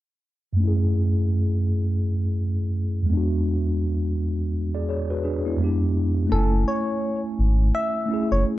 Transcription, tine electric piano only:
0.53 3.02 F#2 medium
0.53 3.04 A3 medium
0.60 3.06 C#4 medium
0.60 3.08 E4 medium
0.68 3.09 G#4 medium
3.02 5.52 E2 medium
3.02 5.54 G#3 medium
3.10 4.50 B3 medium
3.10 4.51 D4 medium
3.17 4.53 F#4 medium
4.74 4.88 G#4 medium
4.74 4.88 D5 medium
4.89 5.09 G#4 medium
4.89 5.09 C#5 medium
5.10 5.23 F#4 medium
5.10 5.23 B4 medium
5.24 5.45 D4 medium
5.24 5.44 G#4 medium
5.46 5.59 B3 soft
5.46 5.79 E4 medium
5.56 6.29 F2 medium
5.56 6.30 G#3 medium
5.56 6.31 B3 medium
5.62 6.32 D4 medium
5.62 6.33 G4 medium
6.27 7.57 A3 medium
6.27 7.59 C#4 medium
6.32 7.60 E4 medium
6.32 7.61 G#5 medium
8.06 8.58 A3 medium
8.06 8.58 C#4 medium
8.11 8.58 E4 medium
8.11 8.58 G#4 medium

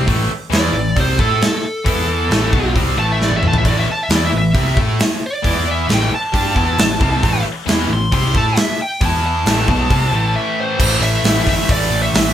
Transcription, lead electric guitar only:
0.56 0.97 D5 loud
1.00 1.19 C5 medium
1.20 1.41 A4 medium
1.42 2.72 A4 loud
2.99 3.09 A5 loud
3.12 3.22 E5 medium
3.24 3.36 D5 medium
3.36 3.45 E5 medium
3.48 3.56 A5 medium
3.58 3.66 E5 loud
3.66 3.77 D5 loud
3.80 3.89 E5 medium
3.92 4.00 A5 loud
4.03 4.12 E5 medium
4.16 4.24 D5 medium
4.26 4.34 E5 medium
4.38 4.78 E5 medium
5.26 5.67 D5 medium
5.71 5.90 E5 loud
5.94 6.13 G5 medium
6.15 7.43 A5 loud
7.93 8.13 C6 loud
8.14 8.35 C6 loud
8.37 8.58 A5 loud
8.58 8.79 E5 medium
8.82 9.02 G5 loud
9.05 9.25 A5 loud
9.26 10.55 A5 loud
10.36 10.59 E5 medium
10.60 11.03 C5 medium
11.03 11.48 E5 loud
11.49 11.71 E5 loud
11.72 12.01 D5 medium
12.02 12.33 E5 medium

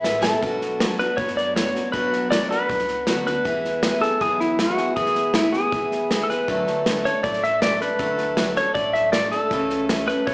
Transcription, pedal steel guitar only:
0.00 0.21 E5 loud
0.23 0.95 A4 medium
0.99 1.17 B4 medium
1.17 1.37 C#5 medium
1.37 1.55 D5 medium
1.56 1.91 C#5 medium
1.92 2.28 B4 medium
2.31 2.49 D5 medium
2.51 3.26 B4 medium
3.27 3.98 B4 medium
4.01 4.21 A4 medium
4.21 4.39 G#4 medium
4.40 4.60 E4 medium
4.60 4.96 F#4 medium
4.96 5.35 G#4 medium
5.35 5.54 E4 medium
5.52 6.24 G#4 medium
6.24 6.30 A4 soft
6.30 7.07 B4 medium
7.05 7.23 C#5 medium
7.23 7.43 D5 medium
7.44 7.62 E5 medium
7.62 7.80 D5 medium
7.82 8.57 B4 medium
8.57 8.74 C#5 medium
8.74 8.94 D5 medium
8.93 9.12 E5 medium
9.12 9.32 D5 medium
9.31 9.85 A4 medium
10.08 10.27 B4 medium
10.27 10.34 C#5 medium

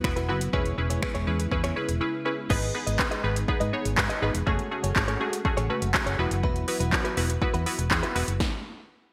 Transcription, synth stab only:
0.04 0.20 B3 medium
0.04 0.20 E4 medium
0.04 0.20 F#4 medium
0.04 0.20 B4 loud
0.28 0.44 B3 medium
0.28 0.44 E4 medium
0.28 0.45 F#4 medium
0.28 0.45 B4 medium
0.53 0.69 C#4 loud
0.53 0.69 E4 loud
0.53 0.69 G#4 loud
0.53 0.69 B4 loud
0.78 0.94 C#4 medium
0.78 0.94 E4 medium
0.78 0.94 G#4 medium
0.78 0.94 B4 medium
1.02 1.18 C#4 medium
1.02 1.18 E4 medium
1.02 1.18 G#4 medium
1.02 1.18 B4 medium
1.27 1.43 C#4 medium
1.27 1.43 E4 medium
1.27 1.43 G#4 medium
1.27 1.43 B4 medium
1.52 1.67 C#4 loud
1.52 1.67 E4 loud
1.52 1.68 G#4 medium
1.52 1.68 B4 loud
1.76 1.92 C#4 medium
1.76 1.92 E4 medium
1.76 1.92 G#4 medium
1.76 1.92 B4 loud
2.01 2.17 C#4 medium
2.01 2.17 E4 medium
2.01 2.17 G#4 medium
2.01 2.17 B4 medium
2.25 2.41 C#4 medium
2.25 2.41 E4 medium
2.25 2.41 G#4 medium
2.25 2.41 B4 loud
2.50 2.66 B3 loud
2.50 2.66 D#4 medium
2.50 2.66 G#4 loud
2.50 2.66 B4 loud
2.75 2.90 B3 medium
2.75 2.90 D#4 medium
2.75 2.91 G#4 medium
2.75 2.91 B4 medium
2.99 3.15 B3 medium
2.99 3.15 D#4 medium
2.99 3.15 G#4 medium
2.99 3.15 B4 medium
3.24 3.40 B3 medium
3.24 3.40 D#4 medium
3.24 3.40 G#4 medium
3.24 3.40 B4 loud
3.48 3.64 B3 loud
3.48 3.64 D#4 loud
3.48 3.64 G#4 loud
3.48 3.64 B4 loud
3.73 3.89 B3 medium
3.73 3.89 D#4 medium
3.73 3.89 G#4 medium
3.73 3.89 C#5 loud
3.97 4.13 B3 medium
3.97 4.13 D#4 medium
3.97 4.13 G#4 medium
3.97 4.14 B4 medium
4.22 4.38 B3 medium
4.22 4.38 D#4 medium
4.22 4.38 G#4 medium
4.22 4.38 B4 loud
4.46 4.62 A3 loud
4.46 4.63 C#4 loud
4.46 4.63 F#4 loud
4.46 4.63 G#4 loud
4.71 4.87 A3 medium
4.71 4.87 C#4 medium
4.71 4.87 F#4 medium
4.71 4.87 G#4 medium
4.96 5.12 A3 medium
4.96 5.12 C#4 medium
4.96 5.12 F#4 medium
4.96 5.12 G#4 medium
5.20 5.36 A3 medium
5.20 5.36 C#4 medium
5.20 5.36 F#4 medium
5.20 5.36 G#4 loud
5.45 5.61 A3 loud
5.45 5.61 C#4 loud
5.45 5.61 F#4 loud
5.45 5.61 G#4 loud
5.70 5.85 A3 medium
5.70 5.86 C#4 medium
5.70 5.86 F#4 medium
5.70 5.86 B4 loud
5.94 6.10 A3 medium
5.94 6.10 C#4 medium
5.94 6.10 F#4 medium
5.94 6.10 G#4 loud
6.19 6.58 B3 loud
6.19 6.58 E4 medium
6.19 6.58 F#4 medium
6.19 6.58 B4 loud
6.68 6.84 B3 medium
6.68 6.84 E4 medium
6.68 6.84 F#4 medium
6.68 6.84 B4 medium
6.92 7.08 B3 medium
6.92 7.08 E4 medium
6.92 7.08 F#4 medium
6.92 7.09 B4 medium
7.17 7.33 B3 medium
7.17 7.33 E4 medium
7.17 7.33 F#4 medium
7.17 7.33 B4 medium
7.42 7.58 B3 loud
7.42 7.58 E4 medium
7.42 7.58 F#4 medium
7.42 7.58 B4 loud
7.66 7.82 B3 medium
7.66 7.82 E4 medium
7.66 7.82 F#4 medium
7.66 7.82 B4 loud
7.91 8.07 B3 medium
7.91 8.07 E4 medium
7.91 8.07 F#4 medium
7.91 8.07 G#4 loud
8.15 8.31 B3 medium
8.15 8.31 E4 medium
8.15 8.31 F#4 medium
8.15 8.32 B4 loud

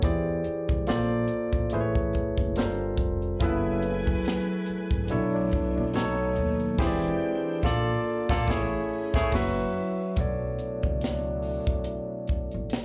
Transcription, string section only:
3.40 5.08 F#3 medium
3.40 5.08 A3 medium
3.40 5.08 E4 medium
3.40 5.08 B4 medium
3.40 5.08 G#5 medium
5.09 5.93 A3 medium
5.09 6.77 B3 medium
5.09 5.93 D4 medium
5.94 6.78 A3 medium
5.94 6.78 D#4 medium
6.78 7.62 E3 medium
6.78 7.62 G#3 medium
6.78 7.62 C4 medium
6.78 8.46 D4 medium
6.78 7.62 G5 medium
7.63 8.47 A#3 medium
7.63 8.47 A4 medium
8.47 9.31 A3 medium
8.47 10.15 C#4 medium
8.47 9.31 G#4 medium
9.32 10.16 F#3 medium
9.32 10.16 E4 medium
9.32 10.16 B4 medium

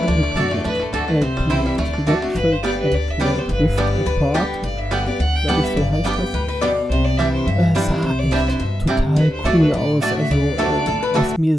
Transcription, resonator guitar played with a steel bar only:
4.06 4.35 B4 medium
4.35 4.55 G4 medium
6.34 6.47 B4 medium
6.48 6.62 B4 medium
6.61 6.82 D5 loud
10.59 10.85 A4 medium
10.87 11.03 A4 medium
11.03 11.16 B4 loud
11.16 11.36 A4 medium

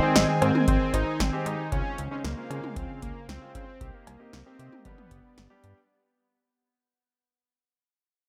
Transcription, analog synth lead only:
0.00 0.38 C4 loud
0.41 0.66 C4 loud
0.68 0.95 C4 loud
0.94 1.21 D#4 loud
1.20 1.48 C4 loud
1.46 1.71 D#4 loud
1.72 2.08 C#4 loud
2.11 2.23 C#4 loud
2.24 2.78 A#3 loud
2.76 3.02 C4 loud
3.02 3.27 A#3 medium
3.29 3.53 C4 loud
3.55 3.95 C4 loud
3.94 4.33 A#3 medium
4.33 4.39 A#3 medium
4.46 4.83 C4 loud
4.85 5.60 B3 medium

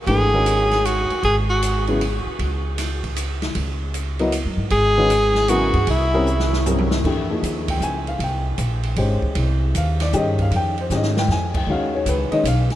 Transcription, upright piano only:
0.08 0.30 E3 medium
0.08 0.31 A3 soft
0.08 0.31 D4 medium
0.08 0.31 G4 medium
0.08 0.31 B4 medium
0.33 1.16 D#3 medium
0.33 1.16 G#3 medium
0.33 1.16 C#4 medium
0.33 1.16 F#4 medium
0.33 1.17 A#4 medium
1.88 2.00 C#3 medium
1.88 2.00 F#3 soft
1.88 2.00 B3 medium
1.88 2.00 E4 medium
1.88 2.00 G#4 medium
4.20 4.32 F#3 medium
4.20 4.32 B3 medium
4.20 4.32 E4 medium
4.20 4.32 A#4 medium
4.20 4.32 D#5 medium
4.97 5.10 D#3 medium
4.97 5.10 G#3 medium
4.97 5.10 C#4 medium
4.97 5.10 F#4 medium
4.97 5.10 B4 medium
5.49 5.72 C#3 medium
5.49 5.72 F#3 medium
5.49 5.73 B3 medium
5.49 5.73 E4 medium
5.49 5.73 A#4 medium
6.14 6.26 G3 medium
6.14 6.26 C4 medium
6.14 6.26 C#4 medium
6.14 6.27 E4 medium
6.14 6.26 A#4 medium
6.67 6.89 G3 soft
6.67 6.89 C4 soft
6.67 6.89 C#4 soft
6.67 6.89 E4 soft
6.67 6.90 A#4 medium
7.05 7.27 E3 medium
7.05 7.28 A3 soft
7.05 7.28 D4 soft
7.05 7.28 G4 medium
7.31 8.13 F3 soft
7.31 8.13 A#3 soft
7.31 8.13 D#4 soft
7.31 8.13 G#4 medium
7.70 7.82 G5 medium
7.83 8.07 G#5 medium
8.08 8.21 F5 medium
8.23 9.34 G5 medium
8.97 9.56 G#3 medium
8.97 9.56 C#4 soft
8.97 9.57 G4 medium
8.97 9.57 C5 medium
9.77 10.01 F5 medium
10.02 10.14 D5 medium
10.13 10.72 D#3 medium
10.13 10.72 C#4 medium
10.13 10.72 G4 medium
10.13 10.72 G#4 medium
10.13 10.39 D#5 medium
10.42 10.53 F5 medium
10.56 10.78 G5 medium
10.81 10.92 C5 medium
10.91 11.13 D#3 medium
10.91 11.14 G#3 soft
10.91 11.14 C#4 medium
10.91 11.14 G4 medium
10.91 11.17 D#5 medium
11.19 11.30 G5 medium
11.31 11.55 G#5 medium
11.57 11.69 G5 medium
11.68 12.27 D#3 medium
11.68 12.27 G#3 soft
11.68 12.27 C#4 medium
11.68 12.27 F#4 medium
11.68 11.94 F5 medium
11.95 12.07 C#5 medium
12.09 12.32 B4 medium
12.32 12.44 D#3 medium
12.32 12.44 G#3 medium
12.32 12.44 C#4 medium
12.32 12.44 D#4 medium
12.32 12.44 D#5 medium
12.47 12.70 F5 medium
12.72 12.75 G#5 medium

